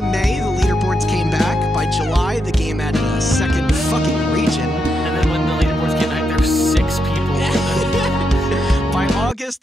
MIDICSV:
0, 0, Header, 1, 9, 480
1, 0, Start_track
1, 0, Tempo, 769231
1, 388, Time_signature, 4, 2, 24, 8
1, 5812, End_track
2, 0, Start_track
2, 0, Title_t, "Lead electric guitar"
2, 0, Program_c, 0, 29
2, 0, Note_on_c, 0, 78, 100
2, 392, Note_off_c, 0, 78, 0
2, 394, Note_on_c, 0, 80, 100
2, 1326, Note_off_c, 0, 80, 0
2, 1839, Note_on_c, 0, 58, 70
2, 1848, Note_on_c, 0, 70, 89
2, 2057, Note_off_c, 0, 58, 0
2, 2080, Note_on_c, 0, 60, 68
2, 2081, Note_off_c, 0, 70, 0
2, 2084, Note_on_c, 0, 72, 88
2, 2298, Note_off_c, 0, 60, 0
2, 2316, Note_on_c, 0, 63, 80
2, 2323, Note_off_c, 0, 72, 0
2, 2323, Note_on_c, 0, 75, 104
2, 2767, Note_off_c, 0, 63, 0
2, 2799, Note_on_c, 0, 66, 74
2, 2806, Note_on_c, 0, 78, 101
2, 2810, Note_off_c, 0, 75, 0
2, 3249, Note_off_c, 0, 66, 0
2, 3276, Note_on_c, 0, 65, 78
2, 3281, Note_on_c, 0, 77, 95
2, 3291, Note_off_c, 0, 78, 0
2, 3495, Note_off_c, 0, 65, 0
2, 3522, Note_off_c, 0, 77, 0
2, 3523, Note_on_c, 0, 63, 74
2, 3528, Note_on_c, 0, 75, 107
2, 4211, Note_off_c, 0, 63, 0
2, 4239, Note_on_c, 0, 61, 80
2, 4240, Note_off_c, 0, 75, 0
2, 4242, Note_on_c, 0, 73, 97
2, 4689, Note_off_c, 0, 61, 0
2, 4720, Note_off_c, 0, 73, 0
2, 4720, Note_on_c, 0, 61, 69
2, 4728, Note_on_c, 0, 73, 92
2, 5649, Note_off_c, 0, 61, 0
2, 5686, Note_on_c, 0, 58, 69
2, 5687, Note_on_c, 0, 70, 74
2, 5706, Note_off_c, 0, 73, 0
2, 5748, Note_off_c, 0, 70, 0
2, 5749, Note_off_c, 0, 58, 0
2, 5812, End_track
3, 0, Start_track
3, 0, Title_t, "String section"
3, 0, Program_c, 1, 48
3, 0, Note_on_c, 1, 51, 68
3, 0, Note_on_c, 1, 54, 65
3, 0, Note_on_c, 1, 56, 61
3, 0, Note_on_c, 1, 66, 75
3, 2284, Note_off_c, 1, 56, 0
3, 2288, Note_off_c, 1, 51, 0
3, 2288, Note_off_c, 1, 66, 0
3, 2289, Note_off_c, 1, 54, 0
3, 2310, Note_on_c, 1, 70, 64
3, 2311, Note_on_c, 1, 54, 62
3, 2312, Note_on_c, 1, 75, 80
3, 2313, Note_on_c, 1, 63, 72
3, 4210, Note_off_c, 1, 70, 0
3, 4211, Note_off_c, 1, 63, 0
3, 4211, Note_off_c, 1, 75, 0
3, 4229, Note_on_c, 1, 70, 71
3, 4231, Note_on_c, 1, 82, 82
3, 5812, Note_off_c, 1, 54, 0
3, 5812, Note_off_c, 1, 70, 0
3, 5812, Note_off_c, 1, 82, 0
3, 5812, End_track
4, 0, Start_track
4, 0, Title_t, "Steel-string acoustic guitar"
4, 0, Program_c, 2, 25
4, 0, Note_on_c, 2, 44, 72
4, 0, Note_on_c, 2, 56, 55
4, 0, Note_on_c, 2, 60, 56
4, 0, Note_on_c, 2, 68, 64
4, 138, Note_off_c, 2, 60, 0
4, 146, Note_on_c, 2, 60, 54
4, 380, Note_off_c, 2, 44, 0
4, 383, Note_off_c, 2, 68, 0
4, 388, Note_on_c, 2, 44, 78
4, 391, Note_on_c, 2, 68, 65
4, 621, Note_off_c, 2, 60, 0
4, 629, Note_on_c, 2, 60, 58
4, 861, Note_off_c, 2, 56, 0
4, 869, Note_on_c, 2, 56, 57
4, 1101, Note_off_c, 2, 60, 0
4, 1108, Note_on_c, 2, 60, 60
4, 1340, Note_off_c, 2, 56, 0
4, 1347, Note_on_c, 2, 56, 61
4, 1577, Note_off_c, 2, 60, 0
4, 1584, Note_on_c, 2, 60, 60
4, 1818, Note_off_c, 2, 56, 0
4, 1826, Note_on_c, 2, 56, 59
4, 2059, Note_off_c, 2, 60, 0
4, 2066, Note_on_c, 2, 60, 56
4, 2304, Note_on_c, 2, 51, 77
4, 2306, Note_off_c, 2, 68, 0
4, 2308, Note_off_c, 2, 44, 0
4, 2309, Note_on_c, 2, 65, 62
4, 2355, Note_off_c, 2, 56, 0
4, 2355, Note_off_c, 2, 60, 0
4, 2429, Note_on_c, 2, 58, 55
4, 2547, Note_on_c, 2, 63, 60
4, 2669, Note_off_c, 2, 65, 0
4, 2778, Note_off_c, 2, 63, 0
4, 2786, Note_on_c, 2, 63, 58
4, 2908, Note_off_c, 2, 58, 0
4, 2910, Note_on_c, 2, 58, 56
4, 3021, Note_off_c, 2, 63, 0
4, 3028, Note_on_c, 2, 63, 55
4, 3147, Note_on_c, 2, 65, 65
4, 3261, Note_off_c, 2, 51, 0
4, 3266, Note_off_c, 2, 65, 0
4, 3269, Note_on_c, 2, 51, 80
4, 3273, Note_on_c, 2, 65, 65
4, 3388, Note_off_c, 2, 58, 0
4, 3391, Note_on_c, 2, 58, 57
4, 3506, Note_off_c, 2, 63, 0
4, 3513, Note_on_c, 2, 63, 56
4, 3625, Note_off_c, 2, 65, 0
4, 3632, Note_on_c, 2, 65, 66
4, 3744, Note_off_c, 2, 63, 0
4, 3751, Note_on_c, 2, 63, 64
4, 3870, Note_off_c, 2, 58, 0
4, 3873, Note_on_c, 2, 58, 58
4, 3984, Note_off_c, 2, 63, 0
4, 3992, Note_on_c, 2, 63, 56
4, 4104, Note_off_c, 2, 65, 0
4, 4112, Note_on_c, 2, 65, 63
4, 4230, Note_off_c, 2, 65, 0
4, 4231, Note_on_c, 2, 42, 78
4, 4234, Note_on_c, 2, 66, 72
4, 4276, Note_off_c, 2, 51, 0
4, 4278, Note_off_c, 2, 63, 0
4, 4349, Note_off_c, 2, 58, 0
4, 4352, Note_on_c, 2, 58, 56
4, 4476, Note_on_c, 2, 61, 62
4, 4586, Note_off_c, 2, 66, 0
4, 4594, Note_on_c, 2, 66, 66
4, 4710, Note_off_c, 2, 61, 0
4, 4713, Note_on_c, 2, 61, 56
4, 4825, Note_off_c, 2, 58, 0
4, 4833, Note_on_c, 2, 58, 61
4, 4949, Note_off_c, 2, 61, 0
4, 4952, Note_on_c, 2, 61, 60
4, 5066, Note_off_c, 2, 66, 0
4, 5073, Note_on_c, 2, 66, 64
4, 5185, Note_off_c, 2, 42, 0
4, 5191, Note_off_c, 2, 66, 0
4, 5192, Note_on_c, 2, 42, 84
4, 5197, Note_on_c, 2, 66, 68
4, 5304, Note_off_c, 2, 58, 0
4, 5312, Note_on_c, 2, 58, 58
4, 5427, Note_off_c, 2, 61, 0
4, 5430, Note_on_c, 2, 61, 63
4, 5542, Note_off_c, 2, 66, 0
4, 5550, Note_on_c, 2, 66, 67
4, 5667, Note_off_c, 2, 61, 0
4, 5670, Note_on_c, 2, 61, 59
4, 5784, Note_off_c, 2, 58, 0
4, 5791, Note_on_c, 2, 58, 60
4, 5812, Note_off_c, 2, 42, 0
4, 5812, Note_off_c, 2, 58, 0
4, 5812, Note_off_c, 2, 61, 0
4, 5812, Note_off_c, 2, 66, 0
4, 5812, End_track
5, 0, Start_track
5, 0, Title_t, "Grand piano"
5, 0, Program_c, 3, 0
5, 0, Control_c, 3, 64, 127
5, 0, Note_on_c, 3, 56, 56
5, 0, Note_on_c, 3, 63, 55
5, 0, Note_on_c, 3, 72, 56
5, 367, Note_off_c, 3, 56, 0
5, 393, Note_on_c, 3, 56, 64
5, 627, Note_off_c, 3, 63, 0
5, 637, Note_on_c, 3, 63, 52
5, 875, Note_off_c, 3, 72, 0
5, 875, Note_on_c, 3, 72, 54
5, 1338, Note_off_c, 3, 56, 0
5, 1347, Note_on_c, 3, 56, 56
5, 1567, Note_off_c, 3, 63, 0
5, 1807, Note_off_c, 3, 72, 0
5, 1829, Note_on_c, 3, 63, 52
5, 2283, Note_off_c, 3, 56, 0
5, 2294, Note_off_c, 3, 63, 0
5, 2307, Note_on_c, 3, 51, 66
5, 2316, Control_c, 3, 64, 0
5, 2429, Note_on_c, 3, 58, 51
5, 2430, Control_c, 3, 64, 127
5, 2539, Note_off_c, 3, 51, 0
5, 2549, Note_on_c, 3, 51, 54
5, 2656, Note_off_c, 3, 58, 0
5, 2666, Note_on_c, 3, 58, 51
5, 2778, Note_off_c, 3, 51, 0
5, 2787, Note_on_c, 3, 51, 59
5, 2896, Note_off_c, 3, 58, 0
5, 2905, Note_on_c, 3, 58, 52
5, 3021, Note_off_c, 3, 51, 0
5, 3031, Note_on_c, 3, 51, 58
5, 3135, Note_off_c, 3, 58, 0
5, 3144, Note_on_c, 3, 58, 53
5, 3260, Note_off_c, 3, 51, 0
5, 3270, Note_on_c, 3, 51, 67
5, 3381, Note_off_c, 3, 58, 0
5, 3391, Note_on_c, 3, 58, 58
5, 3496, Note_off_c, 3, 51, 0
5, 3506, Note_on_c, 3, 51, 55
5, 3621, Note_off_c, 3, 58, 0
5, 3631, Note_on_c, 3, 58, 53
5, 3740, Note_off_c, 3, 51, 0
5, 3749, Note_on_c, 3, 51, 56
5, 3854, Note_off_c, 3, 58, 0
5, 3863, Note_on_c, 3, 58, 50
5, 3981, Note_off_c, 3, 51, 0
5, 3990, Note_on_c, 3, 51, 53
5, 4100, Note_off_c, 3, 58, 0
5, 4109, Note_on_c, 3, 58, 55
5, 4222, Note_off_c, 3, 51, 0
5, 4225, Note_off_c, 3, 58, 0
5, 4229, Note_on_c, 3, 54, 70
5, 4236, Control_c, 3, 64, 0
5, 4345, Note_off_c, 3, 54, 0
5, 4345, Control_c, 3, 64, 127
5, 4354, Note_on_c, 3, 54, 50
5, 4457, Note_off_c, 3, 54, 0
5, 4467, Note_on_c, 3, 54, 54
5, 4584, Note_off_c, 3, 54, 0
5, 4593, Note_on_c, 3, 54, 50
5, 4699, Note_off_c, 3, 54, 0
5, 4708, Note_on_c, 3, 54, 60
5, 4818, Note_off_c, 3, 54, 0
5, 4828, Note_on_c, 3, 54, 52
5, 4937, Note_off_c, 3, 54, 0
5, 4947, Note_on_c, 3, 54, 62
5, 5059, Note_off_c, 3, 54, 0
5, 5068, Note_on_c, 3, 54, 54
5, 5188, Note_on_c, 3, 49, 70
5, 5301, Note_off_c, 3, 54, 0
5, 5311, Note_on_c, 3, 54, 58
5, 5417, Note_off_c, 3, 54, 0
5, 5426, Note_on_c, 3, 54, 53
5, 5541, Note_off_c, 3, 54, 0
5, 5550, Note_on_c, 3, 54, 56
5, 5663, Note_off_c, 3, 54, 0
5, 5672, Note_on_c, 3, 54, 59
5, 5784, Note_off_c, 3, 54, 0
5, 5812, Note_off_c, 3, 49, 0
5, 5812, End_track
6, 0, Start_track
6, 0, Title_t, "Fretless electric bass"
6, 0, Program_c, 4, 35
6, 0, Note_on_c, 4, 32, 85
6, 123, Note_off_c, 4, 32, 0
6, 148, Note_on_c, 4, 30, 78
6, 371, Note_off_c, 4, 30, 0
6, 392, Note_on_c, 4, 32, 94
6, 1565, Note_off_c, 4, 32, 0
6, 1588, Note_on_c, 4, 32, 85
6, 2043, Note_off_c, 4, 32, 0
6, 2073, Note_on_c, 4, 37, 87
6, 2294, Note_off_c, 4, 37, 0
6, 2304, Note_on_c, 4, 39, 93
6, 3001, Note_off_c, 4, 39, 0
6, 3023, Note_on_c, 4, 39, 96
6, 3481, Note_off_c, 4, 39, 0
6, 3504, Note_on_c, 4, 39, 88
6, 4224, Note_on_c, 4, 30, 91
6, 4233, Note_off_c, 4, 39, 0
6, 4921, Note_off_c, 4, 30, 0
6, 4947, Note_on_c, 4, 30, 84
6, 5403, Note_off_c, 4, 30, 0
6, 5431, Note_on_c, 4, 37, 90
6, 5653, Note_off_c, 4, 37, 0
6, 5670, Note_on_c, 4, 30, 84
6, 5812, Note_off_c, 4, 30, 0
6, 5812, End_track
7, 0, Start_track
7, 0, Title_t, "Downlifter"
7, 0, Program_c, 5, 103
7, 2307, Note_on_c, 5, 60, 78
7, 5812, Note_off_c, 5, 60, 0
7, 5812, End_track
8, 0, Start_track
8, 0, Title_t, "Swell"
8, 0, Program_c, 6, 103
8, 390, Note_on_c, 6, 60, 80
8, 2309, Note_off_c, 6, 60, 0
8, 5812, End_track
9, 0, Start_track
9, 0, Title_t, "Drums"
9, 148, Note_on_c, 9, 42, 65
9, 149, Note_on_c, 9, 36, 79
9, 211, Note_off_c, 9, 42, 0
9, 212, Note_off_c, 9, 36, 0
9, 389, Note_on_c, 9, 36, 96
9, 390, Note_on_c, 9, 42, 72
9, 452, Note_off_c, 9, 36, 0
9, 452, Note_off_c, 9, 42, 0
9, 630, Note_on_c, 9, 42, 68
9, 693, Note_off_c, 9, 42, 0
9, 869, Note_on_c, 9, 42, 84
9, 875, Note_on_c, 9, 38, 101
9, 932, Note_off_c, 9, 42, 0
9, 938, Note_off_c, 9, 38, 0
9, 1107, Note_on_c, 9, 42, 72
9, 1169, Note_off_c, 9, 42, 0
9, 1343, Note_on_c, 9, 42, 72
9, 1345, Note_on_c, 9, 36, 78
9, 1406, Note_off_c, 9, 42, 0
9, 1408, Note_off_c, 9, 36, 0
9, 1583, Note_on_c, 9, 42, 65
9, 1586, Note_on_c, 9, 36, 84
9, 1646, Note_off_c, 9, 42, 0
9, 1649, Note_off_c, 9, 36, 0
9, 1835, Note_on_c, 9, 38, 54
9, 1897, Note_off_c, 9, 38, 0
9, 2067, Note_on_c, 9, 45, 77
9, 2129, Note_off_c, 9, 45, 0
9, 2184, Note_on_c, 9, 43, 77
9, 2247, Note_off_c, 9, 43, 0
9, 2303, Note_on_c, 9, 49, 89
9, 2305, Note_on_c, 9, 36, 98
9, 2366, Note_off_c, 9, 49, 0
9, 2367, Note_off_c, 9, 36, 0
9, 2548, Note_on_c, 9, 51, 52
9, 2610, Note_off_c, 9, 51, 0
9, 2786, Note_on_c, 9, 51, 68
9, 2791, Note_on_c, 9, 38, 98
9, 2848, Note_off_c, 9, 51, 0
9, 2854, Note_off_c, 9, 38, 0
9, 3027, Note_on_c, 9, 51, 61
9, 3089, Note_off_c, 9, 51, 0
9, 3264, Note_on_c, 9, 36, 81
9, 3267, Note_on_c, 9, 51, 60
9, 3327, Note_off_c, 9, 36, 0
9, 3330, Note_off_c, 9, 51, 0
9, 3503, Note_on_c, 9, 51, 52
9, 3505, Note_on_c, 9, 36, 88
9, 3566, Note_off_c, 9, 51, 0
9, 3567, Note_off_c, 9, 36, 0
9, 3744, Note_on_c, 9, 51, 79
9, 3752, Note_on_c, 9, 38, 101
9, 3806, Note_off_c, 9, 51, 0
9, 3814, Note_off_c, 9, 38, 0
9, 3982, Note_on_c, 9, 51, 55
9, 3984, Note_on_c, 9, 36, 85
9, 4045, Note_off_c, 9, 51, 0
9, 4047, Note_off_c, 9, 36, 0
9, 4223, Note_on_c, 9, 51, 60
9, 4224, Note_on_c, 9, 36, 97
9, 4286, Note_off_c, 9, 36, 0
9, 4286, Note_off_c, 9, 51, 0
9, 4465, Note_on_c, 9, 51, 57
9, 4527, Note_off_c, 9, 51, 0
9, 4706, Note_on_c, 9, 51, 70
9, 4712, Note_on_c, 9, 38, 102
9, 4769, Note_off_c, 9, 51, 0
9, 4775, Note_off_c, 9, 38, 0
9, 4946, Note_on_c, 9, 51, 65
9, 5009, Note_off_c, 9, 51, 0
9, 5187, Note_on_c, 9, 36, 82
9, 5188, Note_on_c, 9, 51, 57
9, 5249, Note_off_c, 9, 36, 0
9, 5251, Note_off_c, 9, 51, 0
9, 5429, Note_on_c, 9, 36, 92
9, 5431, Note_on_c, 9, 51, 60
9, 5491, Note_off_c, 9, 36, 0
9, 5493, Note_off_c, 9, 51, 0
9, 5670, Note_on_c, 9, 51, 77
9, 5678, Note_on_c, 9, 38, 95
9, 5732, Note_off_c, 9, 51, 0
9, 5740, Note_off_c, 9, 38, 0
9, 5812, End_track
0, 0, End_of_file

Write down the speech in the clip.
May, the leaderboards came back. By July, the game added a second fucking region. and then when the leaderboards came back, there were six people. By August,